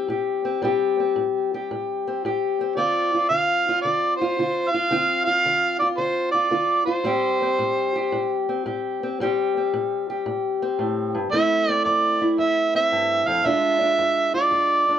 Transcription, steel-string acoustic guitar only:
Already playing: G3 C4
0.08 A2 G4
0.45 C4
0.62 A2 G3 C4 G4
1.00 C4
1.16 A2
1.54 G4
1.71 A2
2.08 C4
2.25 A2 G4
2.61 C4
2.77 D3 C4 F4
3.14 F4
3.30 D3
3.69 F4
3.85 D3
4.21 F4
4.39 D3 F4
4.74 F4
4.91 D3 C4 F4
5.27 F4
5.46 D3
5.82 F4
5.98 D3
6.35 F4
6.51 D3 F4
6.87 F4
7.04 A2 G3 C4 G4
7.42 C4
7.59 A2
7.96 G4
8.12 A2
8.49 C4
8.66 A2 G4
9.03 C4
9.20 A2 G3 C4 G4
9.57 C4
9.73 A2
10.10 G4
10.26 A2
10.62 C4
10.79 A2
11.15 G2
11.32 F2 A3 C4 E4
11.69 C4
11.86 F2
12.21 E4
12.38 F2
12.75 C4
12.92 G2
13.27 F2
13.45 E2 G#3 D4 F4
13.81 D4
13.99 E2
14.34 F4
14.51 E2
14.89 D4

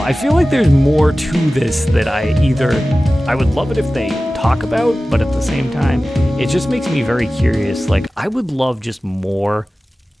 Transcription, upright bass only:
0.30 C#2
0.65 C#2
1.54 muted upright bass stroke
1.68 D#2
2.23 D#2
2.37 C#3
2.71 C#3
3.06 C#2
3.40 C#2
4.30 muted upright bass stroke
4.44 A#1
5.12 B1
5.82 C#2
6.16 C#2
7.06 muted upright bass stroke
7.20 D#2
7.89 D#2

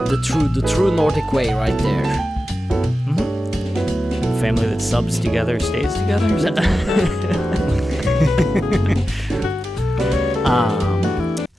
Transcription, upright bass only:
0.05 B1
0.40 A1
0.75 G#1
1.10 G1
1.45 B1
1.79 C#2
2.14 D2
2.49 F#2
2.83 B2
3.18 G2
3.53 F#2
3.87 D2
4.22 B1
4.56 G1
4.91 A1
5.25 E2
5.60 D#2
5.95 F#2
6.30 E2
6.65 D#2
6.88 muted upright bass stroke
6.99 F#2
7.34 E2
7.70 C#2
8.05 B1
8.39 G#1
8.73 F#1
9.07 G#1
9.42 G1
9.77 B1
10.12 D2
10.46 G2
10.82 F#2
11.17 E2

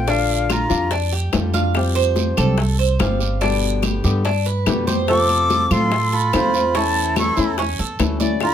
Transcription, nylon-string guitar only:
0.07 D3 G3 D4 F4
0.69 G3 D4 F4
0.91 muted nylon-string guitar stroke
1.32 D3 G3 D4 F4
1.53 G3 D4 F4
1.75 F3 G3 C4 G4
2.37 G3 C4 G4
2.58 muted nylon-string guitar stroke
2.99 F3 G3 C4 G4
3.20 G3 C4 G4
3.41 B2 D3 G3 B3 G4
4.04 D3 G3 B3 G4
4.25 muted nylon-string guitar stroke
4.66 B2 D3 G3 B3 G4
4.87 G3 B3 G4
5.08 C3 F3 A3 C4 F4
5.71 F3 A3 C4 F4
5.92 muted nylon-string guitar stroke
6.33 C3 F3 A3 C4 F4
6.54 A3 C4 F4
6.75 E3 A3 C#4 E4
7.37 A3 C#4 E4
7.58 muted nylon-string guitar stroke
7.99 E3 A3 C#4 E4
8.21 A3 C#4 E4
8.41 D3 A3 D4 F4

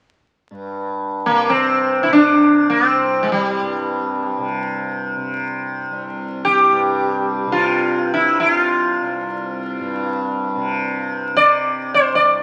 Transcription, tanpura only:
0.51 G2
1.30 C3
2.07 C3
2.84 C2
3.61 G2
4.38 C3
5.16 C3
5.91 C2
6.69 G2
7.47 C3
8.24 C3
9.02 C2
9.79 G2
10.56 C3
11.34 C3
12.12 C2

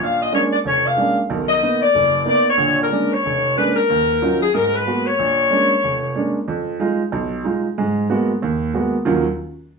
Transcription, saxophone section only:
0.02 F5
0.22 D#5
0.34 C#5
0.53 D5
0.67 C#5
0.86 F5
1.48 D#5
1.82 D5
2.29 D5
2.49 C#5
2.82 A#4
3.12 C#5
3.57 B4
3.75 A#4
4.41 G#4
4.53 A#4
4.75 B4
5.06 C#5

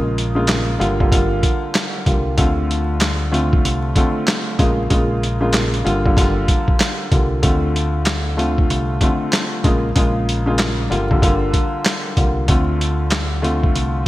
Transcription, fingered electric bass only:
Already playing: A#1
0.81 G1
2.07 C2
2.38 D2
3.65 C2
4.59 A#1
4.91 A#1
5.86 G1
7.12 C2
7.44 D2
8.70 C2
9.65 A#1
9.96 A#1
10.91 G1
12.17 C2
12.49 D2
13.75 C2

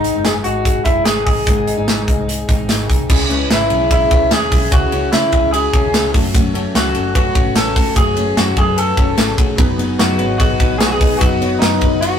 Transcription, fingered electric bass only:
Already playing: G#1
0.15 F#1
0.45 G#1
0.86 F#1
1.06 G#1
1.27 A1
1.47 G#1
1.77 G#1
2.08 C2
2.49 A1
2.69 G#1
2.90 C2
3.10 C#2
3.50 G#1
3.70 B1
4.12 C#2
4.32 D#2
4.52 B1
4.72 C#2
5.13 C#3
5.33 C#2
5.74 D#2
5.93 C#2
6.15 F#1
6.75 C#2
6.95 F#1
7.36 G#1
7.55 A1
7.76 E1
7.96 F#1
8.36 F#2
8.57 F#2
8.97 F#1
9.17 G#1
9.38 E1
9.59 F#1
10.00 F#2
10.20 G#1
10.60 A1
10.81 B1
11.01 E1
11.21 F#1
11.61 F#2
11.82 F#1

